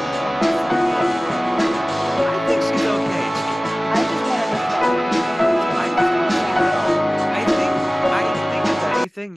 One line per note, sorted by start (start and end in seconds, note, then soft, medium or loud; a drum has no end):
0.00 0.24 C#2 loud
0.00 0.26 G#3 medium
0.00 0.27 B3 medium
0.00 0.38 C#4 medium
0.00 0.26 E4 medium
0.00 0.25 G#4 medium
0.00 2.16 B4 medium
0.00 0.43 C#5 medium
0.00 4.49 C#5 medium
0.00 4.49 C#6 medium
0.00 impact medium
0.12 hi-hat pedal medium
0.12 open hi-hat medium
0.26 0.68 C#2 medium
0.26 0.86 B3 soft
0.26 0.86 E4 medium
0.26 0.84 G#4 medium
0.41 0.69 E4 medium
0.41 0.71 E5 medium
0.41 snare loud
0.41 hi-hat pedal medium
0.41 open hi-hat medium
0.70 1.26 C#2 medium
0.70 1.10 E3 medium
0.70 1.10 B3 medium
0.70 1.10 D#4 medium
0.70 0.99 F#4 medium
0.70 1.01 F#5 loud
0.70 kick medium
0.70 hi-hat pedal medium
0.70 open hi-hat medium
0.85 1.29 B3 soft
0.85 1.30 E4 medium
0.85 1.29 G#4 medium
0.99 1.55 E4 medium
0.99 1.54 E5 loud
0.99 kick medium
0.99 hi-hat pedal medium
0.99 open hi-hat medium
1.30 1.57 B1 loud
1.30 1.74 G#3 medium
1.30 1.73 B3 medium
1.30 1.73 E4 medium
1.30 1.72 G#4 medium
1.30 kick medium
1.30 hi-hat pedal medium
1.30 open hi-hat medium
1.44 open hi-hat medium
1.57 1.87 C#2 medium
1.57 2.14 E4 medium
1.57 2.13 E5 medium
1.57 snare loud
1.57 hi-hat pedal medium
1.57 open hi-hat loud
1.73 2.19 C#3 medium
1.73 2.17 G#3 medium
1.73 2.18 B3 medium
1.73 2.18 E4 medium
1.73 2.18 G#4 medium
1.73 hi-hat pedal medium
1.88 2.16 G#1 medium
1.88 hi-hat pedal medium
1.88 open hi-hat medium
2.17 2.59 A1 loud
2.17 2.62 A3 medium
2.17 2.61 C#4 medium
2.17 2.46 C#4 medium
2.17 2.61 E4 medium
2.17 4.51 A4 medium
2.17 2.60 A4 medium
2.17 2.45 C#5 medium
2.17 kick loud
2.17 hi-hat pedal medium
2.17 open hi-hat loud
2.46 4.49 E3 medium
2.46 4.49 A3 soft
2.46 3.03 C#4 medium
2.46 3.01 C#5 medium
2.46 hi-hat pedal medium
2.46 open hi-hat medium
2.61 3.03 A1 medium
2.61 3.21 A3 soft
2.61 3.20 C#4 medium
2.61 3.20 E4 medium
2.61 3.18 A4 medium
2.76 snare loud
2.76 hi-hat pedal medium
2.76 open hi-hat medium
3.06 3.61 A1 medium
3.06 kick loud
3.06 hi-hat pedal medium
3.06 open hi-hat medium
3.19 3.63 A3 soft
3.19 3.64 C#4 medium
3.19 3.64 E4 medium
3.19 3.64 A4 medium
3.19 open hi-hat soft
3.35 kick medium
3.35 hi-hat pedal medium
3.35 open hi-hat medium
3.50 hi-hat pedal medium
3.64 4.20 A1 loud
3.64 4.08 A3 medium
3.64 4.07 C#4 medium
3.64 4.07 E4 medium
3.64 4.07 A4 medium
3.64 hi-hat pedal medium
3.64 open hi-hat medium
3.94 snare loud
3.94 hi-hat pedal medium
3.94 open hi-hat loud
4.08 4.53 A2 medium
4.08 4.53 E3 medium
4.08 4.52 A3 medium
4.08 4.53 C#4 medium
4.08 4.53 E4 medium
4.08 4.52 A4 medium
4.24 hi-hat pedal medium
4.24 open hi-hat medium
4.52 4.94 E1 loud
4.52 4.97 F#3 medium
4.52 4.97 B3 medium
4.52 4.97 E4 medium
4.52 9.04 G#4 medium
4.52 4.95 G#4 medium
4.52 9.04 F#5 medium
4.52 6.57 E6 medium
4.52 kick loud
4.52 hi-hat pedal medium
4.52 open hi-hat loud
4.68 snare soft
4.81 5.38 B3 medium
4.81 5.36 B4 loud
4.81 hi-hat pedal medium
4.81 open hi-hat medium
4.96 5.38 E1 loud
4.96 5.57 B3 soft
4.96 5.55 E4 medium
4.96 5.55 G#4 medium
5.11 snare loud
5.11 hi-hat pedal medium
5.11 open hi-hat medium
5.39 5.96 E1 medium
5.39 6.25 F#3 medium
5.39 6.25 G#3 medium
5.39 5.96 E4 medium
5.39 5.95 E5 loud
5.39 kick medium
5.39 hi-hat pedal medium
5.39 open hi-hat medium
5.55 5.99 B3 medium
5.55 5.99 E4 medium
5.55 6.00 G#4 medium
5.55 open hi-hat soft
5.70 kick medium
5.70 hi-hat pedal medium
5.70 open hi-hat medium
5.85 hi-hat pedal medium
5.97 6.27 E1 loud
5.97 6.43 F#3 medium
5.97 6.43 B3 medium
5.97 6.42 E4 medium
5.97 6.55 F#4 medium
5.97 6.42 G#4 medium
5.97 6.53 F#5 loud
5.97 kick medium
5.97 hi-hat pedal medium
5.97 open hi-hat medium
6.29 6.57 F#1 medium
6.29 snare loud
6.29 hi-hat pedal medium
6.29 open hi-hat loud
6.43 6.58 E3 medium
6.43 6.57 F#3 medium
6.43 6.58 B3 medium
6.43 6.59 E4 medium
6.43 6.58 G#4 medium
6.56 6.86 G#1 medium
6.56 7.31 G#2 medium
6.56 7.32 D#3 medium
6.56 7.45 F#3 medium
6.56 7.32 F#3 medium
6.56 7.46 C#4 medium
6.56 7.32 C#4 medium
6.56 6.87 D#4 medium
6.56 7.30 D#4 medium
6.56 6.86 F#4 medium
6.56 7.30 G#4 medium
6.56 6.88 F#5 loud
6.56 9.04 C#6 medium
6.56 kick loud
6.56 hi-hat pedal medium
6.56 open hi-hat medium
6.85 7.29 G#1 loud
6.85 7.43 D#4 medium
6.85 7.41 D#5 loud
6.85 hi-hat pedal medium
6.85 open hi-hat loud
7.18 hi-hat pedal medium
7.18 open hi-hat medium
7.31 7.73 G#1 medium
7.31 7.90 F#3 medium
7.31 7.90 C#4 medium
7.31 7.89 D#4 medium
7.31 7.89 G#4 medium
7.44 7.73 F#3 soft
7.44 7.73 C#4 soft
7.44 8.02 D#4 medium
7.44 8.06 D#5 medium
7.44 snare loud
7.44 hi-hat pedal medium
7.44 open hi-hat medium
7.76 8.31 G#1 medium
7.76 kick medium
7.76 hi-hat pedal medium
7.76 open hi-hat medium
7.89 8.32 F#3 soft
7.89 8.33 C#4 soft
7.89 8.34 D#4 medium
7.89 8.34 G#4 medium
8.03 8.88 C#5 medium
8.03 kick medium
8.03 hi-hat pedal medium
8.03 open hi-hat medium
8.07 8.90 C#4 medium
8.33 8.90 G#1 loud
8.33 8.77 F#3 medium
8.33 8.77 C#4 medium
8.33 8.76 D#4 medium
8.33 8.76 G#4 medium
8.33 kick medium
8.33 hi-hat pedal medium
8.33 open hi-hat medium
8.49 open hi-hat medium
8.64 snare loud
8.64 hi-hat pedal medium
8.64 open hi-hat loud
8.77 9.04 G#2 medium
8.77 9.04 D#3 medium
8.77 9.04 F#3 medium
8.77 9.04 C#4 medium
8.77 9.04 D#4 medium
8.77 9.04 G#4 medium
8.77 hi-hat pedal medium
8.91 9.01 B3 medium
8.91 8.98 B4 medium
8.91 hi-hat pedal medium
8.91 open hi-hat medium